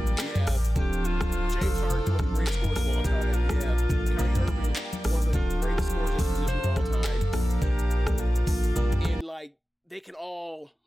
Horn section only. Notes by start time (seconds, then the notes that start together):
Already playing: A#3 G4 D5
0.76 A3 F4 C5
2.76 F3 D4 A#4
4.19 A#3 G4 D5
5.33 A3 F4 C5
7.33 F3 D4 A#4
8.76 A#3 G4 D5